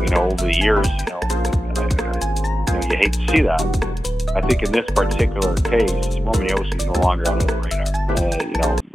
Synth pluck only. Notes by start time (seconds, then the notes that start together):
0.38 E5
0.61 A5
0.84 G5
0.99 G5
1.22 A5
1.30 A5
2.21 G#5
2.44 A#5
2.67 G#5
4.04 B4
4.28 E5
4.50 D5
4.65 D5
4.73 B4
4.96 D5
5.80 A#4
5.88 C5
6.02 C5
6.34 A#4
6.48 A#4
6.79 D5
7.71 E5
7.94 A5
8.17 G5
8.32 G5
8.55 A5
8.63 A5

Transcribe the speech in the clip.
you know, over the years, you know, I, I, you know, you hate to see that. I think in this particular case, Roman Josi is no longer under the radar. Uh, you know,